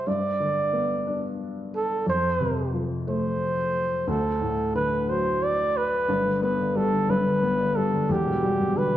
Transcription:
0.07 grand piano G2, flugelhorn D5
0.40 grand piano D3
0.73 grand piano B3
1.07 grand piano D4
1.76 flugelhorn A4
2.06 grand piano F2, flugelhorn C5
2.41 grand piano C3
2.74 grand piano F3
3.07 grand piano A3, flugelhorn C5
4.07 grand piano D2, flugelhorn A4
4.41 grand piano A2
4.75 grand piano D3, flugelhorn B4
5.09 grand piano F#3, flugelhorn C5
5.43 flugelhorn D5
5.77 flugelhorn B4
6.09 grand piano G1 G2
6.25 grand piano D3
6.42 grand piano B3, flugelhorn B4
6.59 grand piano D3
6.76 grand piano G3, flugelhorn A4
6.93 grand piano D3
7.09 grand piano G1 G2, flugelhorn B4
7.26 grand piano D3
7.43 grand piano B3
7.60 grand piano D3
7.76 grand piano G3, flugelhorn A4
7.93 grand piano D3
8.09 grand piano E1 E2, flugelhorn G4
8.26 grand piano B2
8.43 grand piano G3
8.60 grand piano B2
8.76 grand piano D3, flugelhorn B4
8.92 grand piano B2

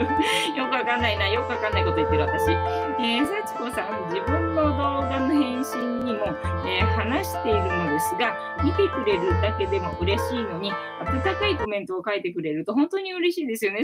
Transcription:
Already playing: tanpura A2 E3 A3, santur A4 C5 D5 E5 G5
0.08 santur A5, tabla na
0.17 tabla ke
0.26 santur A4, tabla te
0.31 tanpura E3
0.45 tabla te
0.61 santur D5, tabla na
0.83 tanpura A3
0.99 santur E5, tabla na, tabla ge
1.17 santur D5, tabla ge
1.35 tanpura A3, santur C5, tabla na
1.54 santur A#4
1.73 santur A4, tabla na, tabla ge
1.79 santur A4
1.86 tanpura A2, santur A4
1.91 santur A4
1.98 santur A4
2.05 santur A4
2.09 santur A4, tabla tin, tabla ge
2.17 santur A4
2.27 santur A5
2.40 tanpura E3
2.45 santur G5, tabla tin, tabla ge
2.66 santur F5
2.82 santur A5, tabla na
2.91 tanpura A3
3.13 santur E5
3.18 santur D5, tabla na
3.44 tanpura A3
3.55 santur E5, tabla te
3.64 tabla te
3.73 santur D5, tabla ke
3.82 tabla te
3.91 tanpura A2, santur C5, tabla na
4.11 santur A#4
4.27 santur A4, tabla na, tabla ge
4.47 tanpura E3
4.63 tabla tin, tabla ge
4.83 santur F5
4.99 tanpura A3, santur E5, tabla tin, tabla ge
5.19 santur C5
5.36 santur D5, tabla na
5.50 tanpura A3
5.72 santur D5, tabla na
6.02 tanpura A2
6.08 santur E5, tabla te
6.17 tabla te
6.26 santur D5, tabla ke
6.35 tabla te
6.44 santur C5, tabla na, tabla ge
6.53 tanpura E3
6.62 santur A#4, tabla ge
6.80 santur A4, tabla na, tabla ge
7.03 tanpura A3
7.16 tabla tin, tabla ge
7.34 santur F5, tabla na
7.46 santur F5
7.52 tanpura A3, santur E5, tabla tin, tabla ge
7.70 santur D5
7.87 santur A5, tabla na
8.05 tanpura A2, tabla na
8.24 santur D5, tabla na
8.56 tanpura E3, santur E5, tabla na, tabla ge
8.71 santur D5 E5
8.77 tabla te
8.93 santur C5, tabla te
9.03 tanpura A3, tabla te
9.10 santur A#4, tabla ke
9.21 tabla te
9.27 santur A4, tabla na, tabla ge
9.58 tanpura A3
9.66 tabla tin, tabla ge
9.84 tabla na
9.93 tabla ke
10.02 tabla tin, tabla ge
10.07 tanpura A2, santur A#4
10.18 santur C5
10.37 tabla na
10.57 tanpura E3
10.69 santur D5, tabla na
11.06 tanpura A3, santur E5, tabla na, tabla ge
11.24 santur D5, tabla te
11.41 santur C5, tabla na, tabla ge
11.59 tanpura A3, santur A#4, tabla ge

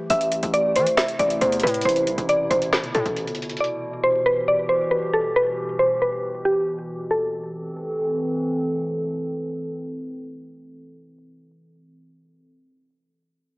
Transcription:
0.10 808-style bass A1, ambient pad C3 A3 E4, synth pluck E5, closed hi-hat
0.21 closed hi-hat
0.32 closed hi-hat
0.43 808-style bass A1, closed hi-hat
0.54 synth pluck D5, closed hi-hat
0.76 808-style bass E3, synth pluck C5, closed hi-hat
0.87 closed hi-hat
0.97 synth pluck E5, finger snap, snare, closed hi-hat
1.08 closed hi-hat
1.19 808-style bass A1, synth pluck D5, closed hi-hat
1.30 closed hi-hat
1.41 808-style bass E2, synth pluck C5, closed hi-hat
1.52 closed hi-hat
1.60 808-style bass A2, synth pluck B4, closed hi-hat
1.67 closed hi-hat
1.74 closed hi-hat
1.81 808-style bass A1, closed hi-hat
1.85 ambient pad B2, synth pluck C5, closed hi-hat
1.96 closed hi-hat
2.07 808-style bass C2, closed hi-hat
2.18 808-style bass A1, closed hi-hat
2.29 synth pluck D5, closed hi-hat
2.50 808-style bass A1, synth pluck C5, closed hi-hat
2.62 closed hi-hat
2.73 finger snap, snare, closed hi-hat
2.84 808-style bass G1, closed hi-hat
2.95 808-style bass A2, synth pluck A4, closed hi-hat
3.06 808-style bass A1, closed hi-hat
3.16 closed hi-hat
3.27 808-style bass G1, closed hi-hat
3.35 closed hi-hat
3.42 closed hi-hat
3.49 closed hi-hat
3.57 ambient pad E3 G4, synth pluck D5, closed hi-hat
3.64 closed hi-hat
4.04 synth pluck C5
4.26 synth pluck B4
4.48 synth pluck D5
4.69 synth pluck C5
4.91 synth pluck B4
5.13 synth pluck A4
5.36 synth pluck B4
5.79 synth pluck C5
6.02 synth pluck B4
6.45 synth pluck G4
7.11 ambient pad E3 C4 A4, synth pluck A4

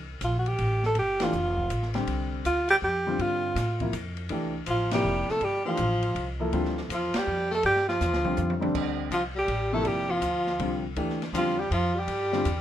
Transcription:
Already playing: upright bass C2
0.21 upright bass A#1, alto saxophone F4, hi-hat pedal, ride
0.39 alto saxophone F#4
0.46 alto saxophone G4, ride
0.58 upright bass A1, ride
0.83 alto saxophone A4, snare
0.95 upright bass G1, alto saxophone G4, ride
1.20 grand piano E3 A3 D4 G4, alto saxophone F4, snare, ride
1.33 upright bass F1, hi-hat pedal
1.58 kick
1.70 upright bass A1, hi-hat pedal, ride
1.83 snare
1.94 grand piano D3 G3 C4 G4, snare, ride
2.07 upright bass C2, ride
2.45 upright bass D2, alto saxophone F4, hi-hat pedal, ride
2.69 alto saxophone G4, ride
2.82 upright bass F2, alto saxophone G4
3.07 grand piano D3 G3 C4 F4
3.19 upright bass G2, alto saxophone F4, ride
3.55 upright bass A2, snare, hi-hat pedal, ride
3.80 grand piano C3 F3 A#3 E4, kick, ride
3.93 upright bass F2, hi-hat pedal, ride
4.17 ride
4.29 upright bass C2, grand piano E3 A3 D4 G4, ride
4.66 upright bass A1, tenor saxophone F3, alto saxophone F4, hi-hat pedal, ride
4.91 grand piano C3 F3 A#3 E4, tenor saxophone G3, alto saxophone G4, snare, ride
5.05 upright bass F1
5.29 tenor saxophone A3, alto saxophone A4, muted upright bass stroke, snare
5.41 upright bass G1, tenor saxophone G3, alto saxophone G4, ride
5.65 grand piano E3 A3 D4 G4, tenor saxophone F3, alto saxophone F4
5.77 upright bass A1, hi-hat pedal, ride
6.03 ride
6.15 upright bass C2, ride
6.39 grand piano F3 A#3 E4 A4
6.52 upright bass D2, grand piano D3 G3 C4 F4, ride
6.65 snare
6.78 snare
6.89 upright bass E2, tenor saxophone F3, hi-hat pedal, ride
6.94 alto saxophone F4
7.14 tenor saxophone G3, muted upright bass stroke, snare, ride
7.18 alto saxophone G4
7.27 upright bass F2
7.51 tenor saxophone A3, alto saxophone A4, snare
7.63 upright bass G2, tenor saxophone G3, alto saxophone G4, ride
7.76 snare
7.88 tenor saxophone F3, alto saxophone F4, snare
8.01 upright bass E2, snare, hi-hat pedal
8.13 upright bass D2, snare
8.24 upright bass C2, grand piano D3 G3 C4 F4, high tom
8.37 upright bass F2, hi-hat pedal, high tom
8.50 high tom
8.60 grand piano D3 G3 C4 D4, high tom
8.75 upright bass D2, kick, crash
9.11 upright bass C2, tenor saxophone F3, alto saxophone F4, hi-hat pedal, ride
9.35 tenor saxophone G3, alto saxophone G4
9.48 upright bass A1, ride
9.73 grand piano C3 F3 A#3 E4, tenor saxophone A3, alto saxophone A4
9.85 upright bass G1, tenor saxophone G3, alto saxophone G4, ride
10.09 tenor saxophone F3, alto saxophone F4
10.21 upright bass D2, hi-hat pedal, ride
10.47 snare
10.59 upright bass C2, grand piano D3 G3 C4 F4, ride
10.96 upright bass D2, grand piano E3 A3 D4 G4, ride
11.10 snare
11.22 snare, ride
11.33 upright bass E2, grand piano D3 G3 C4 F4, tenor saxophone F3, hi-hat pedal, ride
11.38 alto saxophone F4
11.58 tenor saxophone G3, alto saxophone G4
11.71 upright bass F2, tenor saxophone F3, alto saxophone F4, ride
11.94 tenor saxophone G3
11.99 alto saxophone G4
12.08 upright bass G2, ride
12.32 grand piano D3 G3 C4 F4, snare
12.45 upright bass E2, hi-hat pedal, ride

